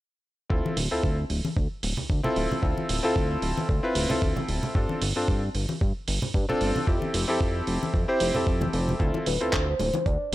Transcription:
0.50 analog synth bass D2, electric grand piano C4 E4 F4 A4, kick
0.66 high conga
0.77 analog synth bass D1, open hi-hat
0.91 analog synth bass D2, electric grand piano C4 E4 F4 A4
1.03 analog synth bass D2, kick
1.30 analog synth bass D1, open hi-hat
1.45 high conga
1.57 analog synth bass D2, kick
1.83 analog synth bass D1, open hi-hat
1.97 analog synth bass D2, low conga
2.10 analog synth bass D2, kick
2.23 electric grand piano C4 E4 F4 A4, low conga
2.36 analog synth bass D1, open hi-hat
2.52 high conga, low conga
2.62 analog synth bass D2, electric grand piano C4 E4 F4 A4, kick
2.78 high conga
2.89 analog synth bass D1, open hi-hat
3.03 analog synth bass D2, electric grand piano C4 E4 F4 A4
3.16 analog synth bass D2, kick
3.42 analog synth bass D1, open hi-hat
3.58 high conga
3.69 analog synth bass D2, kick
3.83 electric grand piano C4 E4 F4 B4
3.95 analog synth bass D1, open hi-hat
4.09 analog synth bass D2, electric grand piano C4 E4 F4 A4, low conga
4.22 analog synth bass D2, kick
4.36 high conga, low conga
4.48 analog synth bass D1, open hi-hat
4.63 low conga
4.75 analog synth bass G2, electric grand piano C4 D4 F4 A4, kick
4.89 high conga
5.02 analog synth bass G1, open hi-hat
5.16 analog synth bass G2, electric grand piano C4 D4 F4 A4
5.28 analog synth bass G2, kick
5.55 analog synth bass G1, open hi-hat
5.69 high conga
5.81 analog synth bass G2, kick
6.08 analog synth bass G1, open hi-hat
6.22 analog synth bass G2, low conga
6.34 analog synth bass G2, kick
6.49 electric grand piano C4 D4 F4 A4, low conga
6.61 analog synth bass G1, open hi-hat
6.76 high conga, low conga
6.87 analog synth bass F2, electric grand piano C4 E4 G4 A4, kick
7.02 high conga
7.14 analog synth bass F1, open hi-hat
7.28 analog synth bass F2, electric grand piano C4 E4 G4 A4
7.41 analog synth bass F2, kick
7.67 analog synth bass F1, open hi-hat
7.83 high conga
7.94 analog synth bass F2, kick
8.08 electric grand piano C4 E4 G4 C5
8.20 analog synth bass F1, open hi-hat
8.34 analog synth bass F2, electric grand piano C4 E4 G4 A4, low conga
8.47 analog synth bass F2, kick
8.61 high conga, low conga
8.73 analog synth bass F1, open hi-hat
8.89 low conga
8.99 analog synth bass D2, electric grand piano C4 E4 F4 A4, kick, closed hi-hat
9.14 high bongo, high conga
9.26 analog synth bass D1, soft synth lead B4, open hi-hat
9.41 analog synth bass D2, electric grand piano C4 E4 F4 A4, closed hi-hat
9.53 analog synth bass D2, soft synth lead C5, kick, clap, closed hi-hat
9.79 analog synth bass D1, open hi-hat, high bongo
9.94 closed hi-hat, high bongo, high conga
10.06 analog synth bass D2, soft synth lead D5, kick, closed hi-hat

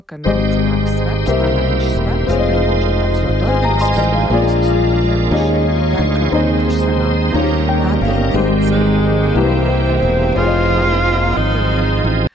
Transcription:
0.24 fingered electric bass G#1, grand piano G#2 C4 G4 G#4 D#5, tonewheel organ G#3 D#4 C5 G5
1.26 fingered electric bass C2, grand piano C3 C4 G4 A#4, tonewheel organ A#3 E4 G4 C5
1.30 grand piano E5
1.95 fingered electric bass E1
2.27 fingered electric bass F1, tonewheel organ G#3 D#4 F4 A#4, grand piano C4 F4 G#4
2.32 grand piano C#5
2.36 tonewheel organ C5, grand piano D#5
3.29 fingered electric bass G#1
3.48 grand piano C5 G#5
3.63 tonewheel organ G4 D#5, grand piano A#5
3.80 tonewheel organ G#4 F5, grand piano D#5 G#5 C6
3.96 fingered electric bass A1, tonewheel organ A#4 G5, grand piano C5 D#5 G#5
4.13 grand piano G#4 F5, tonewheel organ C5 G#5
4.30 fingered electric bass A#1, grand piano A#2 A#3 F4 G#4 D5, tonewheel organ G#3 C#4 F4 A#4
4.37 tonewheel organ D4
5.31 fingered electric bass D#2, tonewheel organ G#3 D#4 F4 C#5, grand piano C#4 D#4 F4 G4 D#5
5.39 grand piano G#4
5.99 fingered electric bass D2
6.32 fingered electric bass D#2, grand piano D#3 C4 D#4 G#4 D#5, tonewheel organ G#3 C4 D#4 C5
7.32 fingered electric bass D#2, grand piano D#3 A#3 D#4 F4 C#5, tonewheel organ G3 C#4 D#4 A#4
7.41 grand piano G4
7.69 grand piano G5
8.01 fingered electric bass G1, grand piano F5
8.34 fingered electric bass G#1, grand piano G#2 G#3 D#4 G4 C5, tonewheel organ D#3 G#3 C4 G4
8.71 tenor saxophone G#3
9.34 fingered electric bass C2, grand piano C3 A#3 E4 G4, tonewheel organ E3 A#3 C4 G4
9.38 tenor saxophone C4, grand piano B4
9.45 grand piano C5
10.03 fingered electric bass E1
10.35 fingered electric bass F1, tonewheel organ F3 C4 D#4 G#4, grand piano C4 F4 G#4, tenor saxophone F4
10.40 grand piano C#5
10.47 grand piano D#5
11.37 fingered electric bass G#1, tenor saxophone D#4
12.04 fingered electric bass A1

